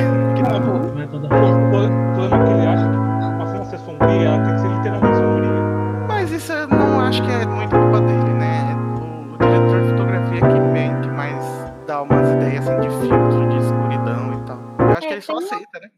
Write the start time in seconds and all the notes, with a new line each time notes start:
Already playing: A#2 C#4 F4 G#4 C5
1.31 A#2 C#4 F4 G#4 C5
2.32 A2 C#4 E4 G4 A#4
2.41 B4
4.00 A2 C#4 E4 G4 B4
5.02 G#2 B3 D#4 F#4 A#4
6.71 G#2 B3 D#4 F#4 G4
6.80 G#4
7.72 A#2 C4 D4 F4 G#4
9.40 A#2 C4 D4 F4 A#4
10.41 C3 B3 D4 E4 G4
12.10 C3 B3 D4 E4 G4
12.66 E4 C5
12.78 C4 A4
13.00 B3 G4
13.10 A#2 C4 D4 F4 G#4
14.79 A#2 C4 D4 F4 F#4
14.88 G#4